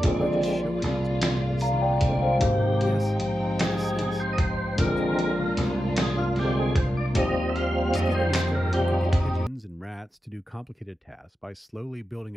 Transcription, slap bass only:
\new Staff \with { instrumentName = "Slap bass" } { \clef bass \time 6/8 \key bes \mixolydian \tempo 4. = 51 bes,,4 c,2 | aes,,4 bes,,2 | bes,,4 c,2 | ees,4 f,2 | }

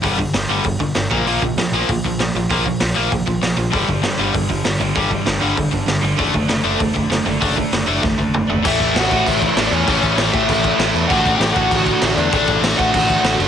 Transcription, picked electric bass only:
\new Staff \with { instrumentName = "Picked electric bass" } { \clef bass \time 4/4 \key d \mixolydian \tempo 4 = 195 g,,4 g,,8 g,,8 g,,8 g,,8 g,,8 bes,,8 | bes,,8 bes,,8 bes,,8 bes,,8 bes,,8 bes,,8 bes,,8 bes,,8 | bes,,4 bes,,8 bes,,8 bes,,8 bes,,8 bes,,8 bes,,8 | g,,8 g,,8 g,,8 g,,8 g,,8 g,,8 g,,8 g,,8 |
g,,4 g,,8 g,,8 g,,8 g,,8 g,,8 g,,8 | fis,,8 fis,,8 fis,,8 fis,,8 fis,,8 fis,,8 fis,,8 fis,,8 | fis,,4 fis,,8 fis,,8 fis,,8 fis,,8 fis,,8 fis,,8 | \key a \mixolydian a,,8 a,,8 a,,8 a,,8 a,,4 a,,8 e,8 |
a,,8 a,,8 a,,8 a,,8 a,,4 a,,8 e,8 | a,,8 a,,8 a,,8 a,,8 a,,4 a,,8 e,8 | a,,8 a,,8 a,,8 a,,8 a,,4 a,,8 fis,,8 | }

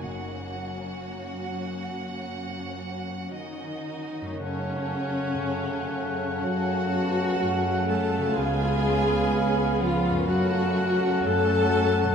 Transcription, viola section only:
\new Staff \with { instrumentName = "Viola section" } { \time 4/4 \key fis \major \tempo 4 = 61 <fis ais>2. dis'4 | \key fis \minor cis'2 fis'4. a'8 | gis'4. eis'8 fis'4 a'4 | }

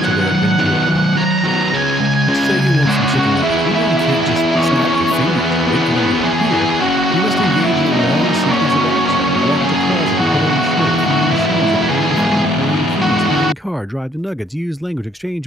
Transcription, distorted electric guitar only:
\new Staff \with { instrumentName = "Distorted electric guitar" } { \time 3/4 \key e \lydian \tempo 4 = 106 <dis fis b>8 <dis fis>8 <dis fis b>8 <dis fis>8 <dis fis>8 <dis fis b>8 | <cis gis cis'>8 <cis gis>8 <cis gis cis'>8 <cis gis>8 <cis gis>8 <cis gis cis'>8 | <e b e' gis'>8 <e b e' gis'>8 <e b e' gis'>8 <e b e' gis'>8 <e b e' gis'>8 <e b e' gis'>8 | <e b e' gis'>8 <e b e' gis'>8 <e b e' gis'>8 <e b e' gis'>8 <e b e' gis'>8 <e b e' gis'>8 |
<fis ais cis' fis'>8 <fis ais cis' fis'>8 <fis ais cis' fis'>8 <fis ais cis' fis'>8 <fis ais cis' fis'>8 <fis ais cis' fis'>8 | <fis ais cis' fis'>8 <fis ais cis' fis'>8 <fis ais cis' fis'>8 <fis ais cis' fis'>8 <fis ais cis' fis'>8 <fis ais cis' fis'>8 | <gis, e gis b e'>8 <gis, e gis b e'>8 <gis, e gis b e'>8 <gis, e gis b e'>8 <gis, e gis b e'>8 <gis, e gis b e'>8 | <gis, e gis b e'>8 <gis, e gis b e'>8 <gis, e gis b e'>8 <gis, e gis b e'>8 <gis, e gis b e'>8 <gis, e gis b e'>8 | }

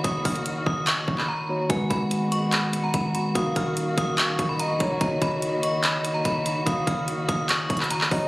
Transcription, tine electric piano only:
\new Staff \with { instrumentName = "Tine electric piano" } { \time 4/4 \key ges \major \tempo 4 = 145 <ees bes ges' des''>2.~ <ees bes ges' des''>8 <ees bes ges' des''>8 | <ees aes ges' ces''>1 | <ees bes ges' bes'>1 | <ees bes ges' des''>1~ |
<ees bes ges' des''>2.~ <ees bes ges' des''>8 <ees bes ges' des''>8 | }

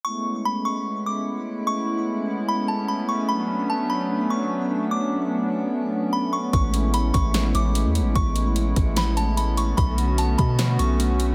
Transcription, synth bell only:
\new Staff \with { instrumentName = "Synth bell" } { \time 4/4 \key a \major \tempo 4 = 148 cis'''4 b''8 cis'''4 d'''8 r4 | cis'''2 b''8 a''8 b''8 cis'''8 | b''4 a''8 b''4 cis'''8 r4 | d'''2. b''8 cis'''8 |
cis'''4 b''8 cis'''4 d'''8 r4 | cis'''2 b''8 a''8 b''8 cis'''8 | b''4 a''8 b''4 cis'''8 r4 | }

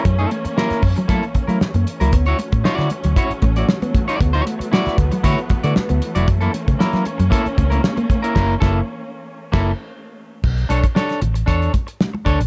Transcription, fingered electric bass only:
\new Staff \with { instrumentName = "Fingered electric bass" } { \clef bass \time 4/4 \key fis \minor \tempo 4 = 116 fis,8 r4 fis,16 r16 fis16 r8 fis16 r16 fis,16 r16 cis,16 | d,8 r16 a,16 r16 d16 r16 d,16 r8 a,,8 r4 | d,8 r4 d,16 r16 d16 r8 d16 r16 d,16 r16 eis,,16 | fis,8 r16 cis16 r16 fis16 r16 fis,16 r8 cis,8 r4 |
fis,,8 fis,,8 r4 r16 fis,,8 r4 r16 | b,,8 b,,16 r8. a,,8 e,8 r4 d,16 ais,,16 | }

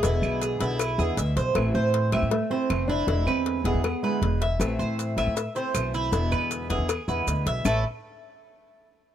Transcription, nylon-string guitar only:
\new Staff \with { instrumentName = "Nylon-string guitar" } { \time 4/4 \key a \minor \tempo 4 = 158 gis'2. r4 | r4. a8 a8 c'4 d'8~ | d'8 c'4 b8 b8 gis4 r8 | r1 |
r1 | r1 | }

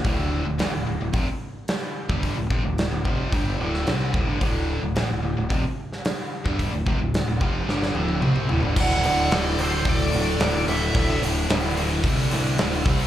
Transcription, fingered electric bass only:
\new Staff \with { instrumentName = "Fingered electric bass" } { \clef bass \time 4/4 \key c \lydian \tempo 4 = 110 d,,8. d,,16 a,,16 d,,16 d,,16 d,,16 f,,16 r4. g,,16~ | g,,16 d,,16 f,,16 d,,8 d,,16 f,,8 g,,8 d,,8 c,8 d,,16 g,,16 | d,,8. d,,16 a,,16 d,,16 d,,16 d,,16 f,,16 r4. g,,16~ | g,,16 d,,16 f,,16 d,,8 d,,16 f,,8 g,,8 d,,8 c,8 d,,16 g,,16 |
d,,8 d,,8 d,,8 d,,8 d,,8 d,,8 d,,8 d,,8 | d,,8 d,,8 d,,4 c,8 c,8 d,,8 c,8 | }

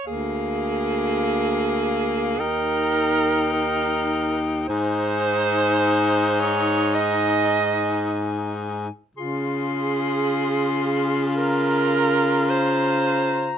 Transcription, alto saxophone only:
\new Staff \with { instrumentName = "Alto saxophone" } { \time 4/4 \key aes \major \tempo 4 = 53 aes'2 bes'4 bes'8. r16 | c''4. des''8 ees''4. r8 | aes'2 bes'4 c''4 | }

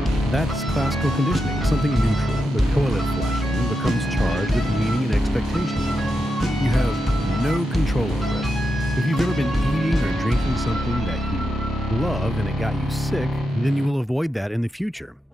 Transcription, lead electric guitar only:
\new Staff \with { instrumentName = "Lead electric guitar" } { \time 4/4 \key cis \dorian \tempo 4 = 92 \tuplet 3/2 { r4 e''8~ e''8 cis''4 } fis''8 e''8 e''8. r16 | \tuplet 3/2 { r4 e''8~ e''8 cis''4 } gis''4 e''8. r16 | \tuplet 3/2 { r4 e''8~ e''8 cis''4 } fis''8 e''8 e''8. r16 | \tuplet 3/2 { r4 e''8 } gis''4 cis''4. e''8~ |
e''1 | }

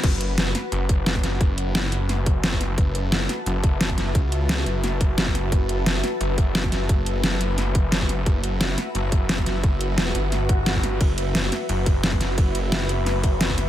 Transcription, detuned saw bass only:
\new Staff \with { instrumentName = "Detuned saw bass" } { \clef bass \time 4/4 \key fis \minor \tempo 4 = 175 fis,,4. r8 fis,,8 fis,,4. | fis,,1 | fis,,4. r8 fis,,8 fis,,4. | cis,4. fis,,2~ fis,,8 |
fis,,4. r8 fis,,8 fis,,4. | fis,,1 | fis,,4. r8 fis,,8 fis,,4. | fis,,4. g,,2~ g,,8 |
fis,,4. r8 fis,,8 fis,,4. | fis,,1 | }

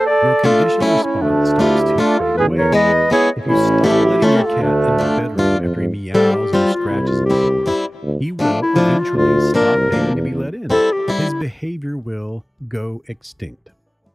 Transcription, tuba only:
\new Staff \with { instrumentName = "Tuba" } { \clef bass \time 3/4 \key d \minor \tempo 4 = 158 r2. | d,2. | e,2. | a,,2. |
d,2 g,8 f,8 | \key f \major f,8 r2 r8 | c,2. | d,8 r2 r8 |
d,4. c,8 d,8 e,8 | e,8 r2 r8 | }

